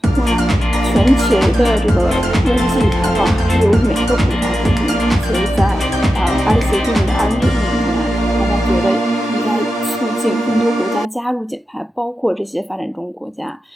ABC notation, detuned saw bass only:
X:1
M:4/4
L:1/16
Q:1/4=130
K:Bb
V:1 name="Detuned saw bass" clef=bass
B,,,3 B,,,3 B,,,4 B,,,3 B,,,3 | F,,,3 F,,,3 F,,,4 F,,,3 F,,3 | B,,,3 B,,,3 B,,,4 B,,,3 B,,,3 | C,,3 C,,3 C,,4- C,, C,,2 C,,3 |
B,,,12 z4 | z16 |]